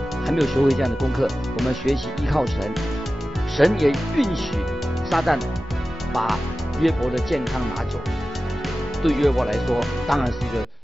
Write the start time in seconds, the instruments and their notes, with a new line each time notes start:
Already playing: supersaw synth D3 F#3 B3 F#4, alto saxophone B4
0.12 analog synth bass B1, analog polysynth B3 D4 F#4 B4, closed hi-hat
0.26 closed hi-hat
0.41 analog synth bass F#1, snare, closed hi-hat
0.56 analog polysynth B3 D4 F#4 B4, closed hi-hat
0.70 analog synth bass F#1, closed hi-hat
0.85 kick, closed hi-hat
1.00 analog synth bass B1, analog polysynth B3 D4 F#4 B4, kick, closed hi-hat
1.15 closed hi-hat
1.29 analog synth bass B1, closed hi-hat
1.44 closed hi-hat
1.59 analog synth bass B1, analog polysynth B3 D4 F#4 C#5, snare, closed hi-hat
1.74 closed hi-hat
1.88 analog synth bass B1, closed hi-hat
2.03 analog polysynth A3 C#4 E4 A4, closed hi-hat
2.18 analog synth bass A1, supersaw synth C#3 E3 A3 E4, alto saxophone A4, kick, closed hi-hat
2.32 closed hi-hat
2.47 analog synth bass E2, analog polysynth A3 C#4 E4 A4, kick, closed hi-hat
2.62 closed hi-hat
2.76 analog synth bass A1, snare, closed hi-hat
2.91 analog polysynth A3 C#4 E4 A4, closed hi-hat
3.05 analog synth bass A1, alto saxophone G#4, kick, closed hi-hat
3.21 closed hi-hat
3.35 analog synth bass A1, analog polysynth A3 C#4 E4 A4, alto saxophone F#4, kick, closed hi-hat
3.50 closed hi-hat
3.65 analog synth bass A1, closed hi-hat
3.80 closed hi-hat
3.94 analog synth bass A1, analog polysynth A3 C#4 E4 B4, alto saxophone E4, snare, closed hi-hat
4.09 closed hi-hat
4.24 analog synth bass A1, closed hi-hat
4.38 analog polysynth F#3 B3 E4 F#4, closed hi-hat
4.53 analog synth bass E1, supersaw synth F#3 B3 F#4, alto saxophone B4, kick, closed hi-hat
4.68 closed hi-hat
4.82 analog synth bass E1, analog polysynth F#3 B3 E4 F#4, closed hi-hat
4.97 closed hi-hat
5.12 analog synth bass B1, snare, closed hi-hat
5.26 analog polysynth F#3 B3 E4 F#4, closed hi-hat
5.41 analog synth bass B1, closed hi-hat
5.56 kick, closed hi-hat
5.71 analog synth bass E1, analog polysynth F#3 B3 E4 F#4, kick, closed hi-hat
5.85 closed hi-hat
6.00 analog synth bass E1, closed hi-hat
6.15 closed hi-hat
6.29 analog synth bass E1, analog polysynth F#3 B3 E4 G#4, snare, closed hi-hat
6.44 closed hi-hat
6.59 analog synth bass E1, closed hi-hat
6.73 analog polysynth A3 C#4 F#4 A4, closed hi-hat
6.88 analog synth bass F#1, supersaw synth C#3 F#3 A3 F#4, alto saxophone A4, kick, closed hi-hat
7.03 closed hi-hat
7.18 analog synth bass C#2, analog polysynth A3 C#4 F#4 A4, kick, closed hi-hat
7.32 closed hi-hat
7.47 analog synth bass F#1, snare, closed hi-hat
7.62 analog polysynth A3 C#4 F#4 A4, closed hi-hat
7.76 analog synth bass F#1, alto saxophone G#4, kick, closed hi-hat
7.91 closed hi-hat
8.06 analog synth bass F#1, analog polysynth A3 C#4 F#4 A4, alto saxophone F#4, kick, closed hi-hat
8.20 closed hi-hat
8.35 analog synth bass F#1, closed hi-hat
8.50 closed hi-hat
8.65 analog synth bass F#1, analog polysynth A3 C#4 F#4 B4, alto saxophone A4, snare, closed hi-hat
8.79 closed hi-hat
8.94 analog synth bass F#1, closed hi-hat
9.09 analog polysynth B3 D4 F#4 B4, closed hi-hat
9.23 analog synth bass B1, supersaw synth D3 B3, alto saxophone B4, kick, closed hi-hat
9.38 closed hi-hat
9.53 analog synth bass B1, analog polysynth B3 D4 F#4 B4, closed hi-hat
9.68 closed hi-hat
9.82 analog synth bass F#1, snare, closed hi-hat
9.97 analog polysynth B3 D4 F#4 B4, closed hi-hat
10.12 analog synth bass F#1, closed hi-hat
10.26 kick, closed hi-hat
10.41 analog synth bass B1, analog polysynth B3 D4 F#4 B4, kick, closed hi-hat
10.56 closed hi-hat